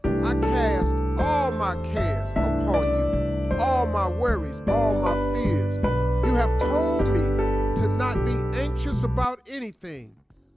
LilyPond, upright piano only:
<<
  \new Staff \with { instrumentName = "Upright piano" } { \time 6/8 \key c \major \tempo 4. = 52 g'8 a'4 c''4 e''8 | e''8 d''4 c''4 r8 | d''8 b'4 b'8 a'8 b'8 | g'8 a'4 g'4 r8 | }
  \new Staff \with { instrumentName = "Upright piano" } { \time 6/8 \key c \major <e a d'>8 r2 r8 | <e a d'>4. r4. | <g b d'>8 r2 <g b d'>8 | <g b d'>4. r4. | }
>>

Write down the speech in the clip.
I cast all my cares upon you, all my worries, all my fears. You have told me to not be anxious about anything,